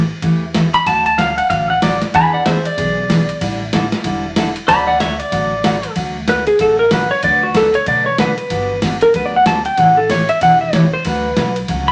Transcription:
0.22 upright bass E2, steel-string acoustic guitar C#3 E3 A3 C#4 G4, kick, ride
0.54 steel-string acoustic guitar C#3 E3 A3 C#4 G4, kick, snare, hi-hat pedal, ride
0.74 pedal steel guitar B5, ride
0.86 upright bass D2, steel-string acoustic guitar D3 F#3 A3 C#4 F#4, pedal steel guitar A5, kick, ride
1.06 pedal steel guitar A5, ride
1.18 steel-string acoustic guitar D3 F#3 A3 C#4 F#4, pedal steel guitar F5, kick, snare, hi-hat pedal, ride
1.38 pedal steel guitar F#5, ride
1.50 upright bass A1, steel-string acoustic guitar D3 F#3 A3 C#4 F#4, pedal steel guitar F5, kick, ride
1.70 pedal steel guitar F#5
1.82 steel-string acoustic guitar D3 F#3 A3 C#4 F#4, pedal steel guitar D5, kick, snare, hi-hat pedal, ride
2.02 snare, ride
2.14 upright bass E2, steel-string acoustic guitar E3 B3 D4 G#4, pedal steel guitar G#5 B5, kick, ride
2.33 pedal steel guitar D5 F#5
2.45 steel-string acoustic guitar E3 B3 D4 G#4, pedal steel guitar C5 E5, kick, snare, hi-hat pedal, ride
2.65 pedal steel guitar D5, ride
2.77 upright bass B1, steel-string acoustic guitar E3 B3 D4 G#4, kick, ride
3.09 steel-string acoustic guitar E3 B3 D4 G#4, kick, snare, hi-hat pedal, ride
3.29 ride
3.41 upright bass A1, steel-string acoustic guitar D3 G3 D4 E4 A4, kick, ride
3.73 steel-string acoustic guitar D3 G3 D4 E4 A4, kick, snare, hi-hat pedal, ride
3.92 snare, ride
4.04 upright bass E1, steel-string acoustic guitar D3 G3 D4 E4 A4, kick, ride
4.36 steel-string acoustic guitar D3 G3 D4 E4 A4, kick, snare, hi-hat pedal, ride
4.56 ride
4.68 upright bass D2, steel-string acoustic guitar D3 F#3 A3 C#4 F#4, pedal steel guitar D5 B5, kick, ride
4.87 pedal steel guitar D5 F#5
5.00 steel-string acoustic guitar D3 F#3 A3 C#4 F#4, pedal steel guitar C#5 E5, kick, snare, hi-hat pedal, ride
5.19 pedal steel guitar D5, ride
5.31 upright bass A1, steel-string acoustic guitar D3 F#3 A3 C#4 F#4, kick, ride
5.63 steel-string acoustic guitar D3 F#3 A3 C#4 F#4, kick, snare, hi-hat pedal, ride
5.83 ride
5.95 upright bass D2, steel-string acoustic guitar D3 F#3 A3 C#4 F#4, kick, ride
6.27 steel-string acoustic guitar D3 F#3 A3 C#4 F#4, electric slide guitar B4, kick, snare, hi-hat pedal, ride
6.47 electric slide guitar G#4, ride
6.59 upright bass A1, steel-string acoustic guitar D3 F#3 A3 C#4 F#4, electric slide guitar A4, kick, ride
6.79 electric slide guitar A#4
6.91 steel-string acoustic guitar D3 F#3 A3 C#4 F#4, electric slide guitar B4, kick, snare, hi-hat pedal, ride
7.11 electric slide guitar C#5
7.23 upright bass D2, steel-string acoustic guitar D3 F#3 A3 D4 F#4 B4, electric slide guitar D5, kick, ride
7.43 electric slide guitar F#4
7.54 steel-string acoustic guitar D3 F#3 A3 D4 F#4 B4, electric slide guitar A4, kick, snare, hi-hat pedal, ride
7.74 electric slide guitar C#5, ride
7.86 upright bass B2, steel-string acoustic guitar D3 F#3 A3 D4 F#4 B4, electric slide guitar D5, kick, ride
8.06 electric slide guitar C#5
8.18 steel-string acoustic guitar D3 F#3 A3 D4 F#4 B4, electric slide guitar B4, kick, snare, hi-hat pedal, ride
8.37 electric slide guitar B4, ride
8.50 upright bass G1, steel-string acoustic guitar D3 F#3 B3 D4 G4, kick, ride
8.82 steel-string acoustic guitar D3 F#3 B3 D4 G4, kick, snare, hi-hat pedal, ride
9.01 electric slide guitar A#4, ride
9.14 upright bass D2, steel-string acoustic guitar D3 F#3 B3 D4 G4, electric slide guitar B4, kick, ride
9.26 electric slide guitar D5
9.36 electric slide guitar F#5
9.46 steel-string acoustic guitar D3 F#3 B3 D4 G4, electric slide guitar A5, kick, snare, hi-hat pedal, ride
9.65 electric slide guitar G5, ride
9.78 upright bass A1, steel-string acoustic guitar C#3 E3 A3 C#4 G4, electric slide guitar F#5, kick, ride
9.97 electric slide guitar A4
10.09 steel-string acoustic guitar C#3 E3 A3 C#4 G4, electric slide guitar C#5, kick, snare, hi-hat pedal, ride
10.29 electric slide guitar E5, ride
10.41 upright bass E1, steel-string acoustic guitar C#3 E3 A3 C#4 G4, electric slide guitar F#5, kick, ride
10.61 electric slide guitar E5
10.73 steel-string acoustic guitar C#3 E3 A3 C#4 G4, electric slide guitar C#5, kick, snare, hi-hat pedal, ride
10.94 electric slide guitar C5
11.05 upright bass D2, steel-string acoustic guitar D3 F#3 A3 C#4 F#4, electric slide guitar B4, kick, ride
11.37 upright bass B1, steel-string acoustic guitar D3 F#3 A3 C#4 F#4, kick, snare, hi-hat pedal, ride
11.56 ride
11.68 upright bass C#2, steel-string acoustic guitar D3 F#3 A3 C#4 F#4, kick, ride
11.88 electric slide guitar B5

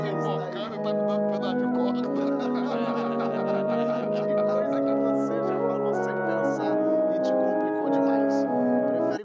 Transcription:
Already playing: bass trombone D#2, trumpet D#5
0.07 trombone D#3, french horn G3, flugelhorn A#3
0.74 bass trombone G#1, trombone G#3, french horn B4, flugelhorn D#5, trumpet G#5
1.08 french horn B4
1.39 trombone B3, flugelhorn B4, trumpet F#5
1.72 trumpet E5
2.04 trombone C#4, french horn G#4, trumpet D#5
2.37 trombone B3
2.68 bass trombone G1, trombone A#3, french horn A#4, flugelhorn C#5, trumpet D#5
3.01 french horn G4
3.33 trombone G3, french horn A#4, flugelhorn D#5
3.66 trombone A#3
3.96 bass trombone G#1, trombone G#3, french horn B4, flugelhorn D#5
4.31 french horn B4
4.62 bass trombone C#2, trombone C#4, french horn G#4, flugelhorn E5, trumpet E5
4.96 flugelhorn E5
5.27 trombone E4, flugelhorn C#5
5.45 trombone F#4
5.60 trombone A#4
5.77 trombone G#4
5.92 trombone F#4, french horn A#4, flugelhorn C#5, trumpet F#5
6.24 trombone E4
6.42 trombone C#4
6.55 bass trombone C2, trombone D#4, french horn G#4, flugelhorn D#5, trumpet G#5
7.19 trombone C4, french horn G#4, trumpet G#5
7.52 trombone D#4
7.82 bass trombone C#2, trombone C#4, french horn A#4, flugelhorn E5, trumpet G#5
8.16 french horn G#4
8.47 bass trombone B1, trombone B3, french horn G#4, flugelhorn D#5, trumpet G#5
8.81 trombone C#4
8.97 trombone E4
9.12 trombone D#4, flugelhorn D#5, trumpet F#5

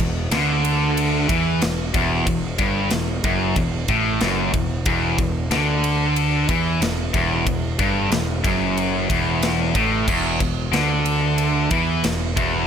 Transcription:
0.00 picked electric bass E1, distorted electric guitar E2
0.31 picked electric bass D2, distorted electric guitar D3, snare, ride
0.65 ride
0.97 ride
1.28 picked electric bass E2, distorted electric guitar E3, kick, ride
1.61 picked electric bass E1, distorted electric guitar E2, snare, ride
1.94 picked electric bass E1, distorted electric guitar E2, kick, ride
2.26 picked electric bass E1, distorted electric guitar E2, kick, ride
2.58 picked electric bass G1, distorted electric guitar G2, kick, ride
2.91 picked electric bass E1, distorted electric guitar E2, snare, ride
3.23 picked electric bass F#1, distorted electric guitar F#2, kick, ride
3.56 picked electric bass E1, distorted electric guitar E2, kick, ride
3.88 picked electric bass A1, distorted electric guitar A2, kick, ride
4.21 picked electric bass F#1, distorted electric guitar F#2, snare, ride
4.53 picked electric bass E1, distorted electric guitar E2, kick, ride
4.86 picked electric bass E1, distorted electric guitar E2, kick, ride
5.18 picked electric bass E1, distorted electric guitar E2, kick, ride
5.51 picked electric bass D2, distorted electric guitar D3, snare, ride
5.84 ride
6.16 ride
6.49 picked electric bass E2, distorted electric guitar E3, kick, ride
6.80 picked electric bass E1, distorted electric guitar E2, snare, ride
7.14 picked electric bass E1, distorted electric guitar E2, kick, ride
7.47 picked electric bass E1, distorted electric guitar E2, kick, ride
7.79 picked electric bass G1, distorted electric guitar G2, kick, ride
8.11 picked electric bass E1, distorted electric guitar E2, snare, ride
8.44 picked electric bass F#1, distorted electric guitar F#2, kick, ride
8.77 ride
9.09 picked electric bass E1, distorted electric guitar E2, kick, ride
9.42 snare, ride
9.75 picked electric bass A1, distorted electric guitar A2, kick, ride
10.07 picked electric bass E1, distorted electric guitar E2, kick, crash
10.40 picked electric bass E1, distorted electric guitar E2, kick, ride
10.72 picked electric bass D2, distorted electric guitar D3, snare, ride
11.06 ride
11.38 ride
11.71 picked electric bass E2, distorted electric guitar E3, kick, ride
12.04 picked electric bass E1, distorted electric guitar E2, snare, ride
12.37 picked electric bass E1, distorted electric guitar E2, kick, ride

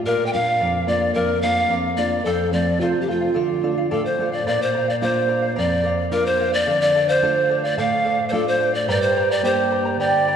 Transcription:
0.06 nylon-string guitar A#2, pan flute A#4, charango A#4 D5 F5
0.26 pan flute G5
0.33 nylon-string guitar A#3 D4 F4, charango A#4 D5 F5, pan flute F5
0.47 charango D5 F5
0.60 nylon-string guitar F2, charango A#4 D5 F5
0.87 nylon-string guitar A#3 D4 F4, charango A#4 D5 F5, pan flute D5
1.01 charango D5 F5
1.14 nylon-string guitar F2, pan flute A#4, charango A#4 D5 F5
1.42 nylon-string guitar A#3 D4 F4, charango A#4 D5 F5, pan flute F5
1.57 charango D5 F5
1.69 nylon-string guitar F2, charango A#4 D5 F5
1.97 nylon-string guitar A#3 D4 F4, charango A#4 D5 F5, pan flute D5
2.11 charango D5 F5
2.25 nylon-string guitar F2, pan flute A4, charango A4 C5 F5
2.51 nylon-string guitar F3 A3 C4, charango A4 C5 F5, pan flute D5
2.66 charango C5 F5
2.80 nylon-string guitar C3, pan flute F4, charango A4 C5 F5
3.01 pan flute G4
3.07 nylon-string guitar F3 A3 C4, pan flute F4, charango A4 C5 F5
3.21 charango C5 F5
3.34 nylon-string guitar D3, charango A4 D5 F5
3.63 nylon-string guitar A3 D4 F4, charango A4 D5 F5
3.78 charango D5 F5
3.91 nylon-string guitar A2, charango A4 D5 F5, pan flute A4
4.05 pan flute C5
4.18 nylon-string guitar A3 D4 F4, charango A4 D5 F5
4.32 pan flute D5, charango D5 F5
4.46 nylon-string guitar A#2, charango A#4 D5 F5, pan flute D5
4.62 pan flute C5
4.74 charango A#4 D5 F5
4.88 pan flute D5, charango D5 F5
5.01 nylon-string guitar A#3 D4 F4, charango A#4 D5 F5, pan flute C5
5.29 charango A#4 D5 F5
5.42 charango D5 F5
5.56 nylon-string guitar F2, charango A#4 D5 F5, pan flute D5
5.83 charango A#4 D5 F5
5.98 charango D5 F5
6.11 nylon-string guitar A#3 D4 F4, charango A#4 D5 F5, pan flute A#4
6.26 pan flute C5
6.38 charango A#4 D5 F5
6.52 pan flute D5, charango D5 F5
6.66 nylon-string guitar D3, charango A4 D5 F5
6.82 pan flute D5
6.95 charango A4 D5 F5
7.09 pan flute C5, charango D5 F5
7.22 nylon-string guitar A3 D4 F4, charango A4 D5 F5
7.49 charango A4 D5 F5
7.64 pan flute D5, charango D5 F5
7.77 nylon-string guitar A2, charango A4 D5 F5, pan flute F5
8.04 charango A4 D5 F5
8.18 charango D5 F5
8.29 nylon-string guitar A3 D4, charango A4 D5 F5, pan flute C5
8.33 nylon-string guitar F4, pan flute A4
8.48 pan flute C5
8.60 charango A4 D5 F5
8.73 charango D5 F5, pan flute D5
8.88 nylon-string guitar G2, charango G4 A#4 D5 G5 A#5, pan flute D5
9.02 pan flute C5
9.16 charango A#4 D5 G5 A#5
9.31 charango A#4 D5 A#5, pan flute D5
9.43 nylon-string guitar A#3 D4 G4, charango G4 A#4 D5 G5 A#5, pan flute C5
9.71 charango A#4 D5 G5 A#5
9.85 charango A#4 D5 A#5
9.97 nylon-string guitar D3, charango G4 A#4 D5 G5 A#5, pan flute D5
10.28 charango A#4 D5 G5 A#5

